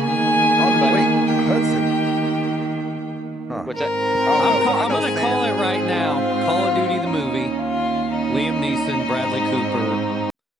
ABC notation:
X:1
M:3/4
L:1/8
Q:1/4=52
K:Ab
V:1 name="Violin"
a2 g3 z | b2 a2 f2 | e f e4 |]
V:2 name="Violin"
A2 G3 z | B2 A2 F2 | E F E4 |]
V:3 name="Viola"
B,6 | C2 C4 | D2 D2 C2 |]
V:4 name="Cello" clef=bass
E,6 | A,,6 | E,,4 A,,2 |]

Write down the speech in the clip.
On But- wait, Hudson. Huh. What's that? I don't I'm know, call, but I I'm going to Sam- call it right now. Call of Duty the movie. Liam Neeson, Bradley Cooper,